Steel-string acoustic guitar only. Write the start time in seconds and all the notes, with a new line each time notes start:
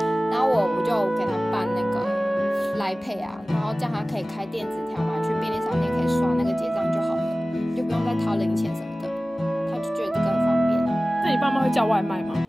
Already playing: E3 A3 C#4 E4
0.52 E3 A3 C#4 E4
1.27 A2 F#3 C#4 F#4
2.00 F#3 G#3 C#4 F#4
2.37 G#3 C#4 F#4
2.73 F#3 G#3 C#4 F#4
3.48 D3 E3 A3 D4 F#4
4.22 E3 A3 D4 F#4
4.59 A3 D4 F#4
4.97 E3 A3 D4 F#4
5.34 A3 D4 F#4
5.71 E2 B2 E3 A3 B3 E4
6.44 E3 A3 B3 E4
6.80 E3 A3 B3 E4
7.16 E3 G#3 B3 E4
7.53 E3 G#3 B3 E4
7.90 A2 E3 A3 C#4 E4
8.65 E3 A3 C#4 E4
9.02 A3 C#4 E4
9.38 E3 A3 C#4 E4
9.75 A3 E4
10.14 E2 B2 E3 G#3 B3 E4
10.86 E3 G#3 B3 E4
11.23 E3 G#3 B3 E4
11.60 E3 G#3 B3 E4
12.34 B2 E3 B3 E4 F#4